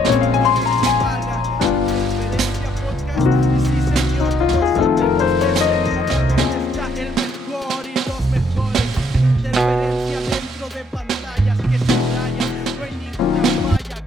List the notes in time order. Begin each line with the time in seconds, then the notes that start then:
0.04 A#1 G#3 A#3 C4 C#5, brush sweep, snare
0.09 C#4
0.21 F5
0.34 G#5
0.45 C6
0.65 A#5
0.83 G#5, snare, hi-hat pedal
1.59 G1 G3 B3 D4, brush sweep, snare
1.64 F4
2.39 snare, hi-hat pedal
2.91 C#2
3.15 C2 D#3 A#3, brush sweep
3.21 C4
3.26 F#4
3.96 snare, hi-hat pedal
4.20 D#4
4.40 F4
4.49 D#2, snare
4.62 G#4
4.74 F2 D#3 A3 C4, brush sweep
4.79 F4 A4
5.02 A#4
5.20 C5
5.41 C#5
5.56 snare, hi-hat pedal
5.61 D#5
6.10 C2, snare
6.37 F3 A#3 C4 C#4 G#4, brush sweep, snare
7.17 snare
7.70 snare
7.96 brush sweep, snare
8.19 C2
8.36 F2
8.57 G#2
8.75 A#2, snare
8.97 C#3
9.14 C3
9.35 A#2
9.53 B2, brush sweep, snare
10.32 snare
11.09 brush sweep, snare
11.38 G#2
11.64 B2
11.89 E3 G#3 B3 D4 F#4, snare
12.40 snare
12.66 brush sweep, snare
13.19 D#3 F#3 A#3 C#4 F4
13.44 snare
13.71 G#2